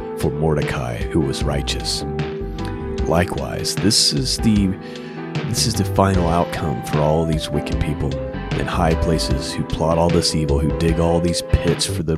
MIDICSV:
0, 0, Header, 1, 8, 480
1, 0, Start_track
1, 0, Key_signature, 1, "major"
1, 0, Tempo, 789474
1, 1819, Time_signature, 4, 2, 24, 8
1, 7298, End_track
2, 0, Start_track
2, 0, Title_t, "Soft synth lead"
2, 0, Program_c, 0, 80
2, 0, Note_on_c, 0, 69, 127
2, 375, Note_off_c, 0, 69, 0
2, 379, Note_on_c, 0, 69, 110
2, 464, Note_off_c, 0, 69, 0
2, 613, Note_on_c, 0, 67, 103
2, 3231, Note_off_c, 0, 67, 0
2, 3739, Note_on_c, 0, 72, 110
2, 3981, Note_on_c, 0, 79, 111
2, 3990, Note_off_c, 0, 72, 0
2, 4221, Note_on_c, 0, 76, 116
2, 4231, Note_off_c, 0, 79, 0
2, 4461, Note_on_c, 0, 74, 100
2, 4470, Note_off_c, 0, 76, 0
2, 4698, Note_off_c, 0, 74, 0
2, 4702, Note_on_c, 0, 72, 96
2, 4787, Note_off_c, 0, 72, 0
2, 4938, Note_on_c, 0, 72, 95
2, 5181, Note_on_c, 0, 76, 109
2, 5190, Note_off_c, 0, 72, 0
2, 5418, Note_on_c, 0, 74, 101
2, 5427, Note_off_c, 0, 76, 0
2, 5895, Note_on_c, 0, 72, 92
2, 5905, Note_off_c, 0, 74, 0
2, 6134, Note_on_c, 0, 71, 91
2, 6144, Note_off_c, 0, 72, 0
2, 6373, Note_off_c, 0, 71, 0
2, 6377, Note_on_c, 0, 71, 86
2, 6617, Note_on_c, 0, 72, 85
2, 6626, Note_off_c, 0, 71, 0
2, 7298, Note_off_c, 0, 72, 0
2, 7298, End_track
3, 0, Start_track
3, 0, Title_t, "Clean electric guitar"
3, 0, Program_c, 1, 27
3, 3732, Note_on_c, 1, 60, 108
3, 3737, Note_on_c, 1, 67, 104
3, 3738, Note_on_c, 1, 64, 100
3, 3740, Note_on_c, 1, 69, 127
3, 4041, Note_off_c, 1, 60, 0
3, 4042, Note_off_c, 1, 64, 0
3, 4043, Note_off_c, 1, 67, 0
3, 4045, Note_off_c, 1, 69, 0
3, 4695, Note_on_c, 1, 60, 88
3, 4698, Note_on_c, 1, 64, 83
3, 4699, Note_on_c, 1, 67, 78
3, 4702, Note_on_c, 1, 69, 98
3, 4882, Note_off_c, 1, 60, 0
3, 4883, Note_off_c, 1, 64, 0
3, 4884, Note_off_c, 1, 67, 0
3, 4886, Note_off_c, 1, 69, 0
3, 5066, Note_on_c, 1, 60, 89
3, 5069, Note_on_c, 1, 67, 77
3, 5070, Note_on_c, 1, 64, 84
3, 5072, Note_on_c, 1, 69, 96
3, 5242, Note_off_c, 1, 60, 0
3, 5244, Note_off_c, 1, 64, 0
3, 5244, Note_off_c, 1, 67, 0
3, 5245, Note_off_c, 1, 69, 0
3, 5416, Note_on_c, 1, 60, 95
3, 5420, Note_on_c, 1, 64, 87
3, 5420, Note_on_c, 1, 67, 86
3, 5423, Note_on_c, 1, 71, 110
3, 6093, Note_off_c, 1, 60, 0
3, 6095, Note_off_c, 1, 64, 0
3, 6096, Note_off_c, 1, 67, 0
3, 6097, Note_off_c, 1, 71, 0
3, 6617, Note_on_c, 1, 60, 91
3, 6621, Note_on_c, 1, 67, 82
3, 6622, Note_on_c, 1, 64, 88
3, 6624, Note_on_c, 1, 71, 99
3, 6803, Note_off_c, 1, 60, 0
3, 6804, Note_off_c, 1, 64, 0
3, 6805, Note_off_c, 1, 67, 0
3, 6807, Note_off_c, 1, 71, 0
3, 6986, Note_on_c, 1, 60, 94
3, 6990, Note_on_c, 1, 64, 86
3, 6990, Note_on_c, 1, 67, 79
3, 6993, Note_on_c, 1, 71, 100
3, 7162, Note_off_c, 1, 60, 0
3, 7163, Note_off_c, 1, 64, 0
3, 7165, Note_off_c, 1, 67, 0
3, 7166, Note_off_c, 1, 71, 0
3, 7298, End_track
4, 0, Start_track
4, 0, Title_t, "Electric grand piano"
4, 0, Program_c, 2, 2
4, 0, Control_c, 2, 64, 127
4, 0, Note_on_c, 2, 52, 84
4, 0, Note_on_c, 2, 57, 79
4, 0, Note_on_c, 2, 59, 77
4, 0, Note_on_c, 2, 67, 95
4, 710, Note_off_c, 2, 52, 0
4, 713, Note_off_c, 2, 57, 0
4, 716, Note_off_c, 2, 59, 0
4, 720, Note_off_c, 2, 67, 0
4, 735, Note_on_c, 2, 52, 88
4, 741, Note_on_c, 2, 57, 85
4, 747, Note_on_c, 2, 59, 78
4, 753, Note_on_c, 2, 67, 100
4, 1545, Note_off_c, 2, 52, 0
4, 1548, Note_off_c, 2, 57, 0
4, 1551, Note_off_c, 2, 59, 0
4, 1554, Note_off_c, 2, 67, 0
4, 1569, Note_on_c, 2, 52, 90
4, 1573, Note_on_c, 2, 57, 81
4, 1576, Note_on_c, 2, 59, 83
4, 1579, Note_on_c, 2, 71, 96
4, 1787, Note_off_c, 2, 52, 0
4, 1789, Note_off_c, 2, 57, 0
4, 1791, Note_off_c, 2, 59, 0
4, 1793, Note_off_c, 2, 71, 0
4, 1810, Note_on_c, 2, 52, 82
4, 1814, Note_on_c, 2, 57, 75
4, 1816, Note_on_c, 2, 59, 76
4, 1819, Note_on_c, 2, 67, 91
4, 1897, Note_off_c, 2, 52, 0
4, 1898, Note_off_c, 2, 57, 0
4, 1900, Note_off_c, 2, 59, 0
4, 1901, Note_off_c, 2, 67, 0
4, 2664, Note_on_c, 2, 52, 89
4, 2667, Note_on_c, 2, 57, 81
4, 2670, Note_on_c, 2, 59, 79
4, 2674, Note_on_c, 2, 67, 102
4, 3121, Note_off_c, 2, 52, 0
4, 3122, Note_off_c, 2, 57, 0
4, 3124, Note_off_c, 2, 59, 0
4, 3125, Note_off_c, 2, 67, 0
4, 3141, Note_on_c, 2, 52, 86
4, 3144, Note_on_c, 2, 57, 87
4, 3147, Note_on_c, 2, 59, 80
4, 3150, Note_on_c, 2, 67, 99
4, 3468, Note_off_c, 2, 52, 0
4, 3470, Note_off_c, 2, 57, 0
4, 3471, Note_off_c, 2, 59, 0
4, 3473, Note_off_c, 2, 67, 0
4, 3489, Note_on_c, 2, 52, 85
4, 3491, Note_on_c, 2, 57, 83
4, 3495, Note_on_c, 2, 59, 77
4, 3498, Note_on_c, 2, 67, 93
4, 3707, Note_off_c, 2, 52, 0
4, 3709, Note_off_c, 2, 57, 0
4, 3711, Note_off_c, 2, 59, 0
4, 3712, Note_off_c, 2, 67, 0
4, 3727, Note_on_c, 2, 52, 88
4, 3733, Note_on_c, 2, 57, 80
4, 3740, Note_on_c, 2, 60, 78
4, 3745, Control_c, 2, 64, 0
4, 3745, Note_on_c, 2, 67, 94
4, 3857, Control_c, 2, 64, 127
4, 4552, Note_off_c, 2, 52, 0
4, 4555, Note_off_c, 2, 57, 0
4, 4559, Note_off_c, 2, 60, 0
4, 4561, Note_off_c, 2, 67, 0
4, 4577, Note_on_c, 2, 52, 87
4, 4585, Note_on_c, 2, 57, 80
4, 4590, Note_on_c, 2, 60, 86
4, 4596, Note_on_c, 2, 67, 106
4, 5386, Note_off_c, 2, 52, 0
4, 5390, Note_off_c, 2, 57, 0
4, 5393, Note_off_c, 2, 60, 0
4, 5396, Note_off_c, 2, 67, 0
4, 5413, Note_on_c, 2, 52, 89
4, 5420, Note_on_c, 2, 60, 82
4, 5422, Note_on_c, 2, 71, 96
4, 5427, Control_c, 2, 64, 0
4, 5523, Control_c, 2, 64, 127
4, 5629, Note_off_c, 2, 52, 0
4, 5633, Note_off_c, 2, 60, 0
4, 5634, Note_off_c, 2, 71, 0
4, 5651, Note_on_c, 2, 52, 85
4, 5653, Note_on_c, 2, 59, 82
4, 5658, Note_on_c, 2, 60, 77
4, 5662, Note_on_c, 2, 67, 93
4, 5737, Note_off_c, 2, 52, 0
4, 5738, Note_off_c, 2, 59, 0
4, 5741, Note_off_c, 2, 60, 0
4, 5743, Note_off_c, 2, 67, 0
4, 6500, Note_on_c, 2, 52, 88
4, 6507, Note_on_c, 2, 72, 79
4, 6513, Note_on_c, 2, 60, 82
4, 6519, Note_on_c, 2, 67, 94
4, 7298, Note_off_c, 2, 52, 0
4, 7298, Note_off_c, 2, 60, 0
4, 7298, Note_off_c, 2, 67, 0
4, 7298, Note_off_c, 2, 72, 0
4, 7298, End_track
5, 0, Start_track
5, 0, Title_t, "Ambient pad"
5, 0, Program_c, 3, 92
5, 0, Note_on_c, 3, 52, 74
5, 0, Note_on_c, 3, 57, 69
5, 0, Note_on_c, 3, 67, 81
5, 0, Note_on_c, 3, 71, 68
5, 3711, Note_off_c, 3, 52, 0
5, 3713, Note_off_c, 3, 57, 0
5, 3713, Note_off_c, 3, 71, 0
5, 3714, Note_off_c, 3, 67, 0
5, 3735, Note_on_c, 3, 57, 70
5, 3736, Note_on_c, 3, 52, 79
5, 3736, Note_on_c, 3, 60, 74
5, 3736, Note_on_c, 3, 67, 85
5, 5400, Note_off_c, 3, 52, 0
5, 5400, Note_off_c, 3, 57, 0
5, 5400, Note_off_c, 3, 60, 0
5, 5415, Note_on_c, 3, 69, 70
5, 5416, Note_on_c, 3, 52, 81
5, 7298, Note_off_c, 3, 52, 0
5, 7298, Note_off_c, 3, 67, 0
5, 7298, Note_off_c, 3, 69, 0
5, 7298, End_track
6, 0, Start_track
6, 0, Title_t, "Analog synth bass"
6, 0, Program_c, 4, 38
6, 858, Note_on_c, 4, 35, 87
6, 1093, Note_on_c, 4, 31, 100
6, 1102, Note_off_c, 4, 35, 0
6, 1192, Note_off_c, 4, 31, 0
6, 1223, Note_on_c, 4, 38, 92
6, 1398, Note_off_c, 4, 38, 0
6, 1462, Note_on_c, 4, 31, 84
6, 1546, Note_off_c, 4, 31, 0
6, 1572, Note_on_c, 4, 31, 87
6, 1672, Note_off_c, 4, 31, 0
6, 1703, Note_on_c, 4, 26, 78
6, 1787, Note_off_c, 4, 26, 0
6, 2534, Note_on_c, 4, 31, 92
6, 2633, Note_off_c, 4, 31, 0
6, 3386, Note_on_c, 4, 38, 101
6, 3469, Note_off_c, 4, 38, 0
6, 3495, Note_on_c, 4, 43, 85
6, 3680, Note_off_c, 4, 43, 0
6, 3736, Note_on_c, 4, 36, 97
6, 3834, Note_off_c, 4, 36, 0
6, 4698, Note_on_c, 4, 40, 82
6, 4936, Note_on_c, 4, 36, 105
6, 4945, Note_off_c, 4, 40, 0
6, 5034, Note_off_c, 4, 36, 0
6, 5068, Note_on_c, 4, 31, 94
6, 5240, Note_off_c, 4, 31, 0
6, 5307, Note_on_c, 4, 36, 86
6, 5417, Note_on_c, 4, 38, 85
6, 5426, Note_off_c, 4, 36, 0
6, 5515, Note_off_c, 4, 38, 0
6, 5547, Note_on_c, 4, 33, 79
6, 5629, Note_off_c, 4, 33, 0
6, 6375, Note_on_c, 4, 38, 95
6, 6474, Note_off_c, 4, 38, 0
6, 7227, Note_on_c, 4, 43, 87
6, 7298, Note_off_c, 4, 43, 0
6, 7298, End_track
7, 0, Start_track
7, 0, Title_t, "Muted clean electric guitar strokes"
7, 4345, Note_on_c, 9, 29, 92
7, 4406, Note_off_c, 9, 29, 0
7, 4455, Note_on_c, 9, 29, 36
7, 4516, Note_off_c, 9, 29, 0
7, 6267, Note_on_c, 9, 29, 95
7, 6328, Note_off_c, 9, 29, 0
7, 6377, Note_on_c, 9, 29, 35
7, 6438, Note_off_c, 9, 29, 0
7, 7298, End_track
8, 0, Start_track
8, 0, Title_t, "Drums"
8, 135, Note_on_c, 9, 42, 63
8, 196, Note_off_c, 9, 42, 0
8, 375, Note_on_c, 9, 38, 107
8, 375, Note_on_c, 9, 42, 76
8, 436, Note_off_c, 9, 38, 0
8, 436, Note_off_c, 9, 42, 0
8, 614, Note_on_c, 9, 36, 61
8, 615, Note_on_c, 9, 42, 59
8, 675, Note_off_c, 9, 36, 0
8, 676, Note_off_c, 9, 42, 0
8, 854, Note_on_c, 9, 42, 71
8, 858, Note_on_c, 9, 36, 108
8, 915, Note_off_c, 9, 42, 0
8, 919, Note_off_c, 9, 36, 0
8, 1093, Note_on_c, 9, 42, 62
8, 1154, Note_off_c, 9, 42, 0
8, 1332, Note_on_c, 9, 38, 99
8, 1332, Note_on_c, 9, 42, 71
8, 1393, Note_off_c, 9, 38, 0
8, 1393, Note_off_c, 9, 42, 0
8, 1572, Note_on_c, 9, 42, 59
8, 1633, Note_off_c, 9, 42, 0
8, 1812, Note_on_c, 9, 42, 74
8, 1817, Note_on_c, 9, 36, 109
8, 1873, Note_off_c, 9, 42, 0
8, 1878, Note_off_c, 9, 36, 0
8, 2052, Note_on_c, 9, 42, 66
8, 2113, Note_off_c, 9, 42, 0
8, 2183, Note_on_c, 9, 38, 34
8, 2183, Note_on_c, 9, 42, 37
8, 2244, Note_off_c, 9, 38, 0
8, 2244, Note_off_c, 9, 42, 0
8, 2293, Note_on_c, 9, 38, 113
8, 2293, Note_on_c, 9, 42, 80
8, 2354, Note_off_c, 9, 38, 0
8, 2354, Note_off_c, 9, 42, 0
8, 2533, Note_on_c, 9, 42, 64
8, 2593, Note_off_c, 9, 42, 0
8, 2668, Note_on_c, 9, 36, 58
8, 2729, Note_off_c, 9, 36, 0
8, 2772, Note_on_c, 9, 42, 75
8, 2776, Note_on_c, 9, 36, 107
8, 2833, Note_off_c, 9, 42, 0
8, 2837, Note_off_c, 9, 36, 0
8, 3013, Note_on_c, 9, 42, 66
8, 3074, Note_off_c, 9, 42, 0
8, 3253, Note_on_c, 9, 38, 107
8, 3253, Note_on_c, 9, 42, 77
8, 3314, Note_off_c, 9, 38, 0
8, 3314, Note_off_c, 9, 42, 0
8, 3492, Note_on_c, 9, 42, 66
8, 3553, Note_off_c, 9, 42, 0
8, 3733, Note_on_c, 9, 42, 78
8, 3733, Note_on_c, 9, 49, 97
8, 3737, Note_on_c, 9, 36, 102
8, 3794, Note_off_c, 9, 42, 0
8, 3794, Note_off_c, 9, 49, 0
8, 3798, Note_off_c, 9, 36, 0
8, 3973, Note_on_c, 9, 42, 73
8, 4034, Note_off_c, 9, 42, 0
8, 4214, Note_on_c, 9, 38, 119
8, 4214, Note_on_c, 9, 42, 79
8, 4275, Note_off_c, 9, 38, 0
8, 4275, Note_off_c, 9, 42, 0
8, 4454, Note_on_c, 9, 42, 66
8, 4456, Note_on_c, 9, 36, 56
8, 4515, Note_off_c, 9, 42, 0
8, 4517, Note_off_c, 9, 36, 0
8, 4693, Note_on_c, 9, 42, 82
8, 4699, Note_on_c, 9, 36, 108
8, 4754, Note_off_c, 9, 42, 0
8, 4759, Note_off_c, 9, 36, 0
8, 4934, Note_on_c, 9, 42, 69
8, 4994, Note_off_c, 9, 42, 0
8, 5176, Note_on_c, 9, 38, 117
8, 5176, Note_on_c, 9, 42, 79
8, 5236, Note_off_c, 9, 38, 0
8, 5236, Note_off_c, 9, 42, 0
8, 5416, Note_on_c, 9, 42, 68
8, 5477, Note_off_c, 9, 42, 0
8, 5657, Note_on_c, 9, 42, 80
8, 5660, Note_on_c, 9, 36, 122
8, 5718, Note_off_c, 9, 42, 0
8, 5721, Note_off_c, 9, 36, 0
8, 5895, Note_on_c, 9, 42, 69
8, 5956, Note_off_c, 9, 42, 0
8, 6026, Note_on_c, 9, 38, 38
8, 6087, Note_off_c, 9, 38, 0
8, 6136, Note_on_c, 9, 38, 121
8, 6136, Note_on_c, 9, 42, 86
8, 6197, Note_off_c, 9, 38, 0
8, 6197, Note_off_c, 9, 42, 0
8, 6375, Note_on_c, 9, 42, 66
8, 6436, Note_off_c, 9, 42, 0
8, 6506, Note_on_c, 9, 36, 59
8, 6567, Note_off_c, 9, 36, 0
8, 6618, Note_on_c, 9, 36, 119
8, 6618, Note_on_c, 9, 42, 85
8, 6678, Note_off_c, 9, 42, 0
8, 6679, Note_off_c, 9, 36, 0
8, 6858, Note_on_c, 9, 42, 69
8, 6919, Note_off_c, 9, 42, 0
8, 7099, Note_on_c, 9, 38, 119
8, 7099, Note_on_c, 9, 42, 80
8, 7160, Note_off_c, 9, 38, 0
8, 7160, Note_off_c, 9, 42, 0
8, 7298, End_track
0, 0, End_of_file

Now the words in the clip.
for Mordecai, who was righteous. Likewise, this is the this is the final outcome for all these wicked people in high places who plot all this evil, who dig all these pits for the